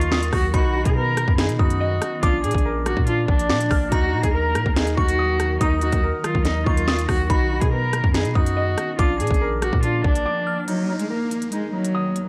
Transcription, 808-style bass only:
Already playing: D#2
0.33 D#2
0.54 B1
0.86 B2
1.28 F#2
1.49 B2
1.59 F#2
2.23 A#1
2.44 A#2
2.55 A#1
2.97 A#2
3.28 A#1
3.50 A#2
3.71 A#1
3.92 D#2
4.13 A#2
4.24 D#2
4.55 A#2
4.66 D#2
4.97 D#2
5.61 D#2
5.93 D#2
6.35 D#2
6.66 D#2
7.09 D#2
7.30 B1
7.62 B2
8.04 F#2
8.25 B2
8.35 F#2
8.99 A#1
9.20 A#2
9.31 A#1
9.73 A#2
10.04 A#1

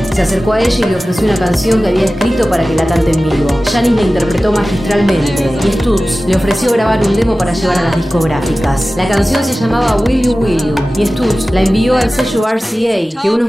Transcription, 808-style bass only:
Already playing: F1
1.18 G#1
1.54 F1
2.03 E1
2.25 G#1
2.78 C2
3.31 G1
4.03 F1
4.38 F1
5.09 G#1
5.62 F1
6.36 E1
6.86 G#1
7.22 F1
7.93 G#1
8.46 F1
9.17 F2
9.70 F1
10.06 F1
10.77 G#1
11.30 F1
12.04 E1

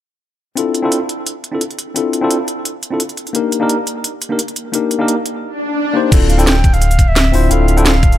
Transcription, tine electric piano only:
0.56 C4 D4 E4 F4 A4
0.82 C4 D4 E4 F4 A4
1.52 C4 D4 E4 F4 A4
1.94 C4 D4 E4 F4 A4
2.21 C4 D4 E4 F4 A4
2.91 C4 D4 E4 F4 A4
3.33 A#3 D4 D#4 G4 A#4
3.60 A#3 D4 D#4 G4 A#4
4.29 A#3 D4 D#4 G4 A#4
4.72 A#3 D4 D#4 G4 A#4
4.99 A#3 D4 D#4 G4 A#4
5.93 A#3 D4 D#4 G4 C5
6.11 C4 D4 E4 F4 A4
6.38 C4 D4 E4 F4 A4
7.32 C4 D4 E4 F4 C5
7.50 C4 D4 E4 F4 A4
7.76 C4 D4 E4 F4 A4

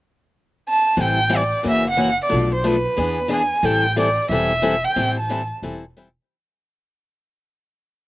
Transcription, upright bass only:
0.97 A1
1.65 F#1
2.32 B1
2.98 E2
3.63 A1
4.29 E1
4.96 A1
5.62 E1

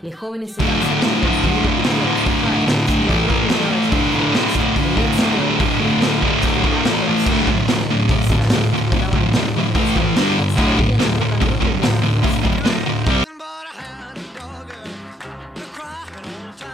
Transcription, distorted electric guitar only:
0.59 D2 A2 D3
0.82 D2 A2 D3
1.02 D2 A2 D3
1.25 D2 A2 D3
1.45 D2 A2 D3
1.65 D2 A2 D3
1.85 D2 A2 D3
2.05 D2 A2 D3
2.25 D2 A2 D3
2.46 D2 A2 D3
2.66 D2 A2 D3
2.87 D2 A2 D3
3.08 A2 E3 A3
3.28 A2 E3 A3
3.49 A2 E3 A3
3.71 A2 E3 A3
3.90 D2 A2 D3
4.13 D2 A2 D3
4.34 D2 A2 D3
4.56 D2 A2 D3
4.77 D2 A2 D3
4.97 D2 A2 D3
5.18 D2 A2 D3
5.39 D2 A2 D3
5.60 D2 A2 D3
5.80 D2 A2 D3
6.01 D2 A2 D3
6.23 D2 A2 D3
6.45 D2 A2 D3
6.65 D2 A2 D3
6.87 A2 E3 A3
7.07 A2 E3 A3
7.28 D2 A2 D3
7.50 D2 A2
7.68 D2 A2
7.91 D2 A2
8.11 D2 A2
8.32 D2 A2
8.53 D2 A2
8.74 D2 A2
8.94 D2 A2
9.14 D2 A2
9.36 D2 A2
9.57 D2 A2
9.75 A2 E3 A3
9.97 A2 E3
10.16 G2 D3 G3
10.38 G2 D3
10.57 D2 A2 D3
10.78 D2 A2
10.99 D2 A2
11.21 D2 A2
11.41 D2 A2
11.60 D2 A2
11.82 D2 A2
12.02 D2 A2
12.23 D2 A2
12.43 D2 A2
12.65 D2 A2
12.86 D2 A2
13.07 C3 G3 C4

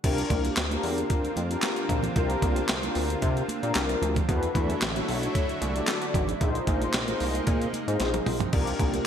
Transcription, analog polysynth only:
0.03 D4 F4 G4 A#4
0.70 D4 F4 G4 A#4
1.50 D4 F4 G4 A#4
2.16 D4 F4 G4 A#4
2.83 D4 F4 G4 A#4
3.63 D4 F4 G4 A#4
4.28 D4 F#4 A4 B4
4.95 D4 F#4 A4 C#5
5.75 D4 F#4 A4 D5
6.41 D#4 F4 G#4 C5
7.07 D#4 F4 G#4 C5
7.87 D#4 F4 G#4 C5
8.52 D4 F4 G4 A#4

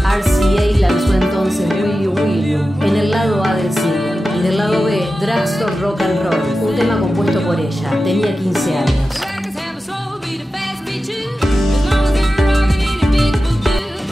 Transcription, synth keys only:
0.25 B3 D4 F#4 D5
0.89 B3 D4 F#4 D5
1.21 A3 D4 G4 D5
1.70 A3 D4 G4 D5
2.17 A3 D4 G4 D5
2.81 A3 D4 G4 D5
3.44 A3 E4 F#4 D5
3.76 A3 E4 F#4 D5
4.25 A3 E4 F#4 D5
4.72 A3 E4 F#4 D5
5.36 A3 E4 F#4 D5
6.00 A3 C#4 E4 C#5
6.32 A3 C#4 E4 C#5
6.80 A3 C#4 E4 C#5
7.27 A3 C#4 E4 C#5
7.91 A3 C#4 E4 C#5
8.55 B3 D4 F#4 D5
11.43 A3 D4 G4 D5
11.91 A3 D4 G4 D5
12.38 A3 D4 G4 D5
13.02 A3 D4 G4 D5
13.66 A3 E4 F#4 D5

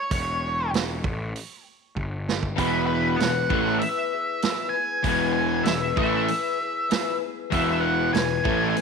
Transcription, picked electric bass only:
0.11 E1
0.72 E1
1.03 A1
1.96 G1
2.58 E1
3.19 E1
3.50 A1
5.04 E1
5.65 E1
5.97 A1
7.52 E1
8.14 E1
8.46 A1

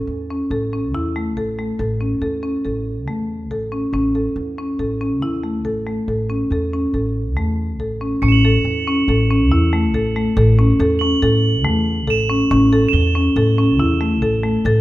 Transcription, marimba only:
Already playing: A4
0.30 C#4
0.51 A4
0.73 C#4
0.95 E4
1.16 A3
1.37 A4
1.59 A3
1.79 A4
2.01 C#4
2.22 A4
2.43 C#4
2.65 A4
3.08 A3
3.51 A4
3.72 C#4
3.94 C#4
4.15 A4
4.58 C#4
4.79 A4
5.01 C#4
5.22 E4
5.44 A3
5.65 A4
5.87 A3
6.08 A4
6.30 C#4
6.52 A4
6.73 C#4
6.94 A4
7.37 A3
7.80 A4
8.01 C#4
8.23 C#4
8.45 A4
8.87 C#4
9.09 A4
9.30 C#4
9.52 E4
9.73 A3
9.94 A4
10.16 A3
10.37 A4
10.59 C#4
10.80 A4
11.01 C#4
11.22 A4
11.65 A3
12.07 A4
12.30 C#4
12.51 C#4
12.73 A4
13.15 C#4
13.37 A4
13.58 C#4
13.80 E4
14.01 A3
14.22 A4
14.43 A3
14.66 A4

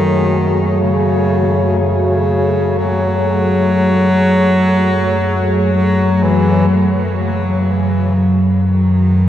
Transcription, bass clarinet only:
Already playing: D#3
0.81 C#3
1.80 C#3
2.78 F#3
5.74 F#3
6.23 E3
6.71 D#3
7.21 C#3
8.67 D#3

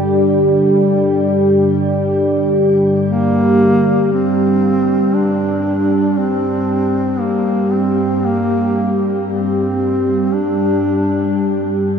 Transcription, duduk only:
3.09 A#3
4.13 C4
5.14 D4
6.17 C4
7.21 A#3
7.73 C4
8.25 A#3
9.28 C4
10.33 D4

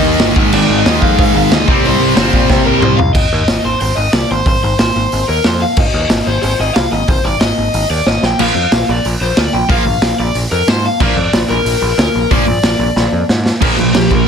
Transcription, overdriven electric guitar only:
Already playing: D#5
0.54 D5
0.79 D#5
1.02 F5
1.19 F5
1.37 F5
1.54 D#5
1.71 D5
1.86 C5
2.65 A#4
2.81 C5
2.97 F5
3.14 D#5
3.65 C5
3.81 C5
3.97 D#5
4.13 D5
4.31 C5
4.47 C5
4.63 C5
4.79 C5
5.28 A#4
5.47 C5
5.62 F5
5.79 D#5
6.27 C5
6.43 C5
6.61 D#5
6.75 F5
6.92 D#5
7.09 C5
7.24 D5
7.40 D#5
7.90 D5
8.07 D#5
8.26 G5
8.40 F5
8.90 D5
9.22 C5
9.38 D5
9.53 G5
9.71 F5
10.19 D5
10.51 A#4
10.68 C5
10.86 F5
11.02 D5
11.49 A#4
11.98 A#4
12.31 D5
13.96 G4
14.14 A#4

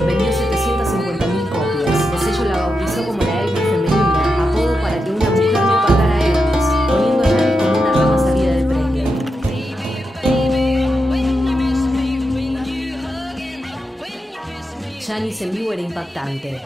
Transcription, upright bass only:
Already playing: C2
1.19 G2
1.86 C2
3.21 G2
3.88 C2
5.22 G2
5.89 C2
7.25 G2
7.95 C2
9.44 G2
10.26 C2

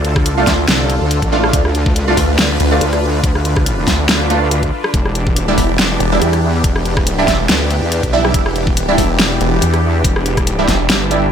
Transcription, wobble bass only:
Already playing: D2
0.27 C#2
0.68 C2
1.01 D2
1.22 A1
1.53 D2
1.97 C#2
2.39 D2
2.81 D2
3.24 D2
4.09 D2
4.94 E1
5.38 D#1
5.79 E1
6.22 E2
6.64 E1
7.49 D2
7.82 E2
8.03 B1
8.34 E1
9.19 E1
9.62 E2
10.04 E1
10.90 G1

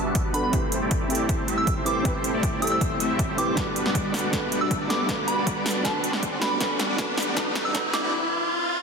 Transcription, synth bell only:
0.34 B5
0.44 B5
1.58 E6
1.86 D6
2.62 E6
2.72 E6
3.38 D6
3.47 D6
4.61 E6
4.90 D6
5.28 B5
5.85 A5
6.42 B5
6.51 B5
7.65 E6
7.94 D6

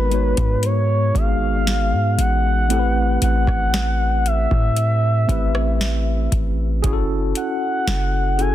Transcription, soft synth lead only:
Already playing: B4
0.65 C#5
1.17 F5
2.20 F#5
3.24 F#5
4.27 E5
7.37 F#5
8.40 G#5

